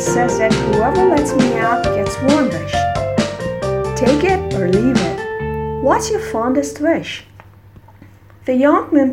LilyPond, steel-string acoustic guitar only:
\new Staff \with { instrumentName = "Steel-string acoustic guitar" } { \time 4/4 \key d \minor \tempo 4 = 135 <bes, d f c' d' bes'>8 <f c' d' bes'>8 <bes, d f c' d' bes'>8 <f c' d' bes'>8 <f c' d' bes'>4 <bes, d f c' d' bes'>8 <f c' d' bes'>8 | r1 | r1 | r1 |
r1 | }